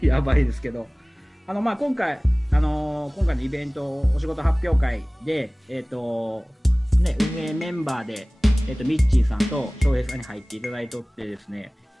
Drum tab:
HH |----------------|----------------|----------------|x--x--x--x-x--x-|
SH |----------------|----------------|----------------|--x------x------|
CL |----------------|----------------|----------------|-------x--------|
SD |----------------|----------------|----------------|----o--------o--|
BD |o-o-------------|o-o----o-----o--|o-o-------------|o-o----------o--|

HH |-x--x--x-x--x--x|
SH |--x-------x-----|
CL |-x-----x-x---x--|
SD |----o-----------|
BD |-oo----o--------|